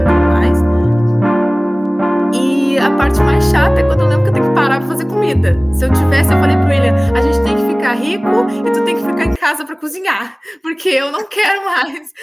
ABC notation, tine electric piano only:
X:1
M:4/4
L:1/16
Q:"Swing 16ths" 1/4=77
K:Db
V:1 name="Tine electric piano" clef=bass
E,,4 B,,2 z8 z C,, | D,,4 A,,2 z4 z F,, D,,2 F,,2 | G,,4 D,,2 z8 z _C,, |]